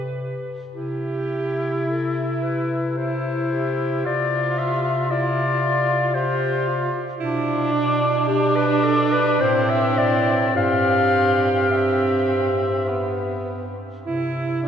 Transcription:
0.00 0.36 C3 soft
0.00 0.10 G4 medium
0.00 0.56 B4 soft
0.73 4.03 C3 medium
0.73 2.94 E4 medium
0.73 1.83 G4 medium
1.86 2.95 E4 medium
1.86 2.44 A4 medium
2.42 2.99 B4 medium
2.97 3.52 E4 medium
2.97 4.07 E4 medium
2.97 4.06 C5 medium
3.52 4.06 G4 medium
4.05 6.90 C3 medium
4.05 5.09 F4 medium
4.05 5.11 F4 medium
4.05 4.60 D5 medium
4.58 5.12 E5 medium
5.09 5.64 E4 medium
5.09 6.13 F4 medium
5.09 6.16 D5 medium
5.62 6.16 F4 medium
6.14 6.92 F4 medium
6.14 6.69 G4 medium
6.14 7.21 C5 medium
6.67 7.02 F4 medium
7.20 9.37 B2 medium
7.20 8.25 D4 medium
7.20 7.74 E4 medium
7.72 9.43 D4 medium
8.27 9.41 D4 medium
8.27 8.57 G4 loud
8.56 8.86 B4 loud
8.84 9.14 A4 loud
9.12 9.42 B4 loud
9.40 10.57 A2 medium
9.40 10.54 C4 medium
9.40 10.57 E4 medium
9.40 9.71 C5 loud
9.69 10.00 E5 loud
9.98 10.56 D5 loud
10.55 13.73 G2 medium
10.55 11.69 C4 medium
10.55 13.48 G4 medium
10.55 11.73 F5 loud
11.71 12.90 C4 medium
11.71 13.48 E5 medium
12.88 13.72 B3 medium
14.06 14.67 C3 medium
14.06 14.59 E4 medium
14.06 14.67 E4 medium
14.63 14.67 D4 medium

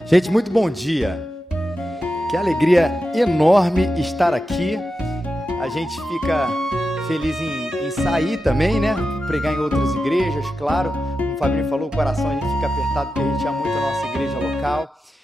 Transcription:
0.00 0.25 A#1 medium
0.00 0.20 D#4 medium
0.00 0.47 D#5 medium
0.00 frame drum soft
0.25 0.83 D#2 medium
0.25 0.45 G#4 medium
0.50 0.90 F#4 medium
0.50 frame drum soft
0.76 frame drum soft
1.01 1.20 D#2 medium
1.01 1.40 C#4 medium
1.51 1.89 F2 medium
1.51 1.70 D#4 medium
1.51 1.75 D#5 medium
1.77 1.96 C#4 medium
1.77 2.04 F5 medium
2.01 2.58 D#2 medium
2.01 2.40 F4 medium
2.01 2.76 A#5 medium
2.51 2.71 D#4 medium
2.76 2.95 D#2 medium
2.76 2.96 C#4 medium
2.76 3.02 G#5 loud
3.01 3.21 C#4 medium
3.01 3.50 F5 medium
3.01 3.06 G#5 medium
3.26 3.63 F2 medium
3.26 3.64 F4 medium
3.51 3.77 D#5 medium
3.75 4.32 D#2 medium
3.75 3.95 C#4 medium
3.75 4.31 F5 medium
4.01 4.20 C#4 medium
4.25 4.44 F4 medium
4.50 4.68 D#2 loud
4.50 4.88 C#4 medium
4.76 5.21 F#5 medium
4.76 4.80 G#5 medium
4.99 5.36 A#1 loud
4.99 5.18 D#4 medium
5.24 5.43 C#4 medium
5.24 5.50 G#5 medium
5.48 6.05 D#2 medium
5.48 5.86 F4 medium
5.48 5.67 A#5 medium
5.66 5.71 C6 medium
5.70 5.83 A#5 medium
5.82 5.88 G#5 medium
5.87 5.99 A#5 medium
5.98 6.17 D#4 medium
5.98 6.04 D#6 medium
6.03 6.24 C6 medium
6.22 6.41 D#2 loud
6.22 6.41 C#4 medium
6.22 7.22 C#6 loud
6.48 6.67 C#4 medium
6.71 7.09 A#1 medium
6.71 7.10 F#4 medium
6.71 6.98 C#5 medium
6.97 7.21 A#4 medium
7.22 7.79 D#2 medium
7.22 7.41 D#4 medium
7.22 7.73 D#5 loud
7.47 7.66 D#4 medium
7.72 7.92 F#4 medium
7.72 7.97 C#5 medium
7.97 8.16 C#2 loud
7.97 8.36 C#4 medium
7.97 8.32 D#5 medium
7.97 frame drum medium
8.47 8.85 G#1 medium
8.47 8.66 D#4 medium
8.47 8.73 G#5 medium
8.47 frame drum soft
8.71 8.92 C#4 medium
8.71 8.98 C#6 medium
8.96 9.53 C#2 medium
8.96 9.35 F4 medium
8.96 9.01 F6 medium
8.96 frame drum medium
9.00 9.20 D#6 medium
9.21 9.48 F6 loud
9.46 9.66 D#4 medium
9.46 9.70 D#6 loud
9.70 9.90 C#2 loud
9.70 9.90 C#4 medium
9.70 9.76 D#6 medium
9.70 frame drum medium
9.75 9.98 C#6 loud
9.96 10.15 C#4 medium
9.96 10.22 C6 medium
10.20 10.57 G#1 loud
10.20 10.58 F4 medium
10.20 10.44 A#5 medium
10.20 frame drum soft
10.44 10.50 C#6 medium
10.44 frame drum soft
10.68 11.25 C#2 medium
10.68 10.88 C#4 medium
10.68 10.74 C6 medium
10.68 frame drum medium
10.73 11.21 A#5 medium
10.94 11.13 C#4 medium
11.19 11.38 F4 medium
11.42 11.61 C#2 loud
11.42 11.82 C#4 loud
11.42 frame drum medium
11.92 12.29 G#1 loud
11.92 12.12 D#4 medium
11.92 11.98 F5 medium
11.97 12.18 D#5 loud
12.17 12.36 C#4 medium
12.17 12.43 G#5 loud
12.41 12.97 C#2 medium
12.41 12.80 F4 medium
12.41 13.14 A#5 loud
12.41 frame drum medium
12.91 13.10 D#4 medium
12.91 frame drum soft
13.15 13.35 C#2 loud
13.15 13.35 C#4 medium
13.15 13.20 C6 loud
13.15 frame drum medium
13.19 14.62 A#5 loud
13.40 13.59 C#4 medium
13.65 14.03 G#1 medium
13.65 14.04 F4 medium
13.65 14.04 C#5 loud
14.02 14.16 D#5 medium
14.15 14.73 C#2 medium
14.15 14.35 C#4 medium
14.15 14.42 C#5 medium
14.15 frame drum medium
14.41 14.60 C#4 medium
14.41 14.55 D#5 medium
14.53 14.86 C#5 medium
14.66 14.86 F4 medium
14.66 frame drum soft

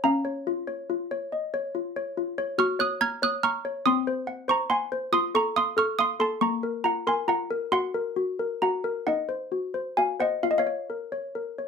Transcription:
0.04 2.55 C#4 medium
0.04 1.28 F5 medium
0.04 1.28 A#5 loud
0.25 0.59 C#5 medium
0.47 0.81 F4 medium
0.67 1.02 C#5 medium
0.90 1.24 F4 medium
1.11 1.45 C#5 medium
1.32 1.53 D#5 soft
1.54 1.87 C#5 medium
1.75 2.08 F4 medium
1.96 2.30 C#5 medium
2.17 2.51 F4 medium
2.38 2.59 C#5 medium
2.58 3.82 F#4 medium
2.58 2.79 C#6 medium
2.58 2.80 F6 loud
2.79 3.13 C#5 medium
2.79 3.00 D#6 medium
2.79 3.01 F#6 loud
3.01 3.35 A#5 medium
3.01 3.21 F6 medium
3.01 3.22 G#6 loud
3.22 3.56 C#5 medium
3.22 3.43 D#6 medium
3.22 3.44 F#6 loud
3.43 3.77 A#5 medium
3.43 3.83 C#6 loud
3.43 3.84 F6 loud
3.65 3.86 C#5 medium
3.86 5.10 C4 medium
3.86 4.46 C6 medium
3.86 4.47 D#6 loud
4.07 4.41 C5 medium
4.27 4.62 F#5 medium
4.48 4.83 C5 medium
4.48 4.70 A#5 medium
4.48 4.71 C#6 loud
4.70 5.05 F#5 medium
4.70 5.11 G#5 medium
4.70 5.11 C6 loud
4.92 5.13 C5 medium
5.12 6.38 F4 medium
5.12 5.34 C6 loud
5.12 5.35 D#6 loud
5.35 5.69 A4 medium
5.35 5.56 A#5 medium
5.35 5.57 C#6 loud
5.56 5.91 F5 medium
5.56 5.77 C6 loud
5.56 5.78 D#6 loud
5.77 6.12 A4 medium
5.77 5.98 C#6 loud
5.77 5.99 F6 loud
5.99 6.33 F5 medium
5.99 6.19 C6 medium
5.99 6.20 D#6 loud
6.20 6.42 A4 medium
6.20 6.41 A5 medium
6.20 6.42 C6 loud
6.41 7.68 A#3 medium
6.41 6.82 A#5 medium
6.41 6.83 C#6 loud
6.63 6.98 A#4 medium
6.84 7.19 F4 medium
6.84 7.06 F#5 medium
6.84 7.06 A#5 loud
7.07 7.42 A#4 medium
7.07 7.28 G#5 medium
7.07 7.29 C6 loud
7.28 7.63 F4 medium
7.28 7.70 F#5 medium
7.28 7.70 A#5 loud
7.51 7.72 A#4 medium
7.72 8.15 F#4 medium
7.72 8.57 F#5 medium
7.72 8.57 C6 loud
7.94 8.30 A#4 medium
8.16 8.52 F#4 medium
8.39 8.75 A#4 medium
8.62 8.98 F#4 medium
8.62 9.04 F#5 medium
8.62 9.05 A#5 medium
8.84 9.06 A#4 medium
9.07 10.38 D#4 medium
9.07 9.93 D#5 medium
9.07 9.93 F#5 medium
9.29 9.65 C5 medium
9.52 9.88 F#4 soft
9.74 10.10 C5 medium
9.97 10.33 F#4 soft
9.97 10.19 F5 medium
9.97 10.20 G#5 medium
10.20 10.42 C5 medium
10.20 10.42 D#5 medium
10.20 10.43 F#5 medium
10.43 11.68 F4 medium
10.43 10.50 F5 medium
10.51 10.58 D#5 medium
10.58 10.65 C#5 medium
10.58 11.68 F5 medium
10.67 11.03 C#5 soft
10.90 11.26 A#4 soft
11.12 11.48 C#5 soft
11.35 11.68 A#4 soft
11.58 11.68 C#5 soft

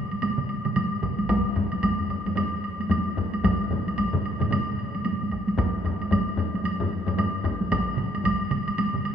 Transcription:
0.11 taiko high soft
0.11 high woodblock soft
0.22 taiko high medium
0.22 high woodblock medium
0.38 taiko mid medium
0.49 high woodblock soft
0.65 taiko mid medium
0.65 taiko high medium
0.65 high woodblock soft
0.76 taiko mid medium
0.76 taiko high medium
0.76 high woodblock soft
1.02 taiko medium
1.02 taiko mid medium
1.02 high woodblock soft
1.19 taiko high medium
1.19 high woodblock soft
1.29 taiko loud
1.29 taiko high medium
1.29 high woodblock soft
1.56 taiko low-mid medium
1.56 high woodblock soft
1.72 taiko high soft
1.72 high woodblock soft
1.83 taiko medium
1.83 taiko low-mid medium
1.83 taiko high medium
1.83 high woodblock soft
2.00 taiko low-mid medium
2.10 taiko low-mid medium
2.10 high woodblock soft
2.26 taiko low-mid medium
2.26 taiko high medium
2.26 high woodblock soft
2.36 taiko low-mid medium
2.36 taiko high medium
2.36 high woodblock soft
2.64 high woodblock soft
2.80 taiko high medium
2.80 high woodblock soft
2.90 taiko low-mid medium
2.90 taiko high medium
2.90 high woodblock soft
3.17 taiko medium
3.17 taiko low-mid medium
3.17 high woodblock soft
3.34 taiko high medium
3.34 high woodblock soft
3.44 taiko loud
3.44 taiko low-mid medium
3.44 taiko mid medium
3.44 taiko high medium
3.44 high woodblock medium
3.71 taiko low-mid medium
3.71 taiko mid medium
3.87 taiko high medium
3.87 high woodblock soft
3.98 taiko medium
3.98 taiko high medium
3.98 high woodblock soft
4.13 taiko low-mid medium
4.13 taiko mid medium
4.26 high woodblock soft
4.40 taiko low-mid medium
4.40 taiko mid medium
4.40 taiko high soft
4.40 high woodblock soft
4.51 taiko low-mid medium
4.51 taiko mid medium
4.51 taiko high medium
4.51 high woodblock soft
4.79 high woodblock soft
4.95 taiko high medium
4.95 high woodblock soft
5.05 taiko high medium
5.05 high woodblock soft
5.22 taiko high medium
5.31 taiko medium
5.31 high woodblock soft
5.48 taiko high medium
5.48 high woodblock soft
5.58 taiko loud
5.58 taiko low-mid medium
5.58 taiko high medium
5.58 high woodblock soft
5.85 taiko low-mid medium
5.85 high woodblock soft
6.02 taiko high soft
6.02 high woodblock soft
6.11 taiko medium
6.11 taiko low-mid medium
6.11 taiko high medium
6.11 high woodblock soft
6.37 taiko low-mid medium
6.37 high woodblock soft
6.54 taiko high soft
6.54 high woodblock soft
6.65 taiko high medium
6.65 high woodblock soft
6.80 taiko low-mid loud
7.07 taiko low-mid loud
7.07 taiko high medium
7.07 high woodblock soft
7.18 taiko low-mid medium
7.18 taiko high medium
7.18 high woodblock soft
7.44 taiko medium
7.44 taiko low-mid medium
7.44 high woodblock soft
7.61 taiko high medium
7.71 taiko loud
7.71 taiko mid loud
7.71 taiko high medium
7.71 high woodblock medium
7.98 taiko mid medium
7.98 high woodblock soft
8.14 taiko high medium
8.14 high woodblock soft
8.24 taiko medium
8.24 taiko mid medium
8.24 taiko high medium
8.24 high woodblock medium
8.51 taiko mid loud
8.51 high woodblock soft
8.68 taiko high medium
8.68 high woodblock soft
8.78 taiko high medium
8.78 high woodblock medium
8.94 taiko mid medium
9.05 high woodblock soft

